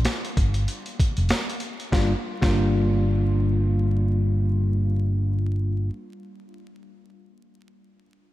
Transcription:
0.05 cross-stick medium
0.05 snare loud
0.05 closed hi-hat medium
0.25 closed hi-hat soft
0.37 0.65 G1 medium
0.37 kick medium
0.37 closed hi-hat medium
0.54 closed hi-hat soft
0.68 closed hi-hat medium
0.86 closed hi-hat medium
1.00 kick medium
1.00 closed hi-hat medium
1.17 1.29 F1 medium
1.17 closed hi-hat soft
1.29 cross-stick loud
1.29 snare loud
1.29 closed hi-hat medium
1.50 closed hi-hat medium
1.60 closed hi-hat medium
1.80 closed hi-hat soft
1.92 2.12 G1 medium
1.92 2.12 G3 medium
1.92 2.12 A#3 medium
1.92 2.12 D4 medium
1.92 2.13 F4 medium
1.92 kick loud
1.92 snare medium
2.42 5.89 G1 loud
2.42 5.88 G3 medium
2.42 5.88 A#3 medium
2.42 5.89 D4 medium
2.42 5.89 F4 medium
2.42 kick loud
2.42 snare medium

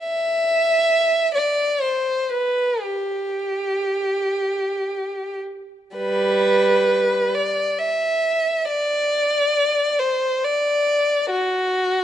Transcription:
0.00 1.31 E5 medium
1.34 1.82 D5 medium
1.82 2.31 C5 soft
2.32 2.82 B4 medium
2.83 5.40 G4 soft
5.97 7.31 G3 medium
5.97 7.31 B4 medium
7.35 7.79 D5 medium
7.78 8.68 E5 medium
8.68 9.97 D5 medium
9.99 10.43 C5 medium
10.44 11.30 D5 medium
11.30 12.04 F#4 medium

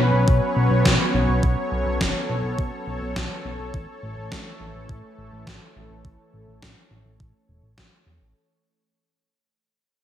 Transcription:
0.00 0.12 B1 loud
0.00 3.70 F#3 medium
0.00 3.70 B3 medium
0.00 8.32 C#4 medium
0.00 1.39 B4 medium
0.00 8.31 C#5 medium
0.13 0.26 B1 medium
0.28 0.41 B1 loud
0.28 kick loud
0.56 0.70 B1 medium
0.71 0.84 B1 medium
0.85 0.98 B1 loud
0.85 kick loud
0.85 snare loud
1.14 1.27 B1 medium
1.29 1.42 B1 medium
1.43 1.56 B1 loud
1.43 8.32 A4 medium
1.43 kick loud
1.72 1.85 B1 medium
1.86 1.99 B1 medium
2.01 2.14 F#1 loud
2.01 kick loud
2.01 snare loud
2.30 2.43 B1 medium
2.44 2.57 B1 medium
2.58 2.71 B1 loud
2.58 kick loud
2.87 3.00 B1 medium
3.02 3.15 B1 medium
3.16 3.29 B1 loud
3.16 kick loud
3.16 snare loud
3.45 3.58 B1 loud
3.59 3.72 B1 medium
3.74 3.87 A1 loud
3.74 8.32 E3 medium
3.74 8.32 A3 medium
3.74 kick loud
4.03 4.16 A1 medium
4.17 4.30 A1 medium
4.32 4.45 A2 loud
4.32 kick loud
4.32 snare loud
4.60 4.73 A1 medium
4.75 4.88 A1 medium
4.89 5.02 A1 loud
4.89 kick loud
5.18 5.31 A1 medium
5.33 5.46 A1 medium
5.47 5.60 A1 loud
5.47 kick loud
5.47 snare loud
5.76 5.89 A1 medium
5.90 6.03 A1 medium
6.05 6.18 A1 loud
6.05 kick loud
6.34 6.47 A1 medium
6.48 6.61 A1 medium
6.62 6.75 A2 loud
6.62 kick loud
6.62 snare loud
6.91 7.04 A1 medium
7.06 7.19 A1 medium
7.20 7.33 A1 medium
7.20 kick loud
7.49 7.62 E1 medium
7.63 7.76 A1 medium
7.78 7.91 A1 loud
7.78 kick loud
7.78 snare loud
8.06 8.20 E2 medium
8.21 8.34 A1 medium

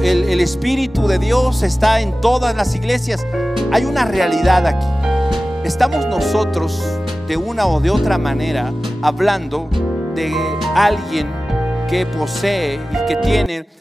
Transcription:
0.00 0.90 C2 medium
0.00 0.93 A#3 soft
0.00 0.62 C#4 medium
0.00 0.95 D#4 soft
0.00 0.96 F#4 medium
0.00 0.62 A#4 medium
0.00 0.94 C5 soft
0.08 snare soft
0.08 hi-hat pedal soft
0.94 2.65 B1 medium
0.94 2.69 A3 soft
0.94 2.69 C#4 soft
0.94 2.70 D#4 soft
0.94 2.70 G#4 soft
0.94 brush sweep soft
1.82 2.36 C#5 soft
1.82 snare soft
1.82 hi-hat pedal soft
2.12 2.56 B4 soft
2.43 2.86 A4 soft
2.66 4.08 A#1 medium
2.66 brush sweep soft
3.18 3.26 C5 medium
3.32 3.59 F4 medium
3.32 4.19 C#5 medium
3.56 6.16 G#3 soft
3.56 6.19 A#3 soft
3.56 6.19 C#4 soft
3.56 snare soft
3.56 hi-hat pedal soft
3.60 6.20 F4 medium
4.12 muted upright bass stroke soft
4.12 snare soft
4.19 4.44 G#4 medium
4.19 4.47 F5 medium
4.43 5.26 C#2 medium
4.43 brush sweep soft
4.43 snare soft
4.48 4.99 C5 medium
4.48 5.00 G#5 medium
5.03 5.86 A#4 medium
5.03 5.92 G5 medium
5.31 6.14 D#2 medium
5.31 snare soft
5.31 hi-hat pedal soft
5.92 6.15 G#4 medium
5.92 6.16 F5 medium
5.92 snare soft
6.17 7.31 F2 medium
6.17 7.92 G#3 medium
6.17 7.94 C4 medium
6.17 6.82 D#4 medium
6.17 6.23 G4 medium
6.17 6.20 D5 medium
6.17 brush sweep soft
6.17 snare soft
6.22 6.75 G4 medium
6.22 6.74 D#5 medium
6.80 7.64 D#4 medium
6.80 7.62 C5 medium
7.07 snare soft
7.07 hi-hat pedal soft
7.35 7.62 D#2 medium
7.65 7.92 C2 medium
7.94 9.68 A#1 medium
7.94 9.72 G#3 medium
7.94 9.72 B3 soft
7.94 9.73 D4 soft
7.94 9.73 F4 medium
7.94 brush sweep soft
7.94 snare soft
8.83 snare soft
8.83 hi-hat pedal soft
9.71 10.86 D#2 medium
9.71 13.20 F3 medium
9.71 13.17 G3 soft
9.71 13.46 A#3 medium
9.71 13.21 A#3 soft
9.71 13.20 C4 medium
9.71 13.25 C4 soft
9.71 13.20 D#4 medium
9.71 13.20 G4 medium
9.71 brush sweep soft
9.71 snare soft
9.77 13.26 F4 medium
10.33 10.61 D#5 medium
10.33 10.63 C6 medium
10.61 11.47 D#5 medium
10.61 11.53 A#5 medium
10.61 snare soft
10.61 hi-hat pedal medium
10.90 11.17 F2 soft
11.20 11.47 C#2 medium
11.48 12.90 A#1 medium
11.48 12.32 A#4 soft
11.48 12.32 G5 medium
11.48 brush sweep soft
12.35 snare soft
12.35 hi-hat pedal soft
12.93 13.21 F#1 medium
12.93 13.46 A#4 medium
12.93 13.46 F5 medium
13.19 13.46 G3 soft
13.19 13.46 A#3 soft
13.19 brush sweep soft
13.19 snare soft
13.23 13.46 G1 medium
13.23 13.46 F3 medium
13.23 13.46 G3 medium
13.23 13.46 C#4 medium
13.23 13.46 C#4 soft
13.23 13.46 G4 medium
13.30 13.46 F4 medium

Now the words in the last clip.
el, el Espíritu de Dios está en todas las iglesias. Hay una realidad aquí. Estamos nosotros, de una o de otra manera, hablando de alguien que posee y que tiene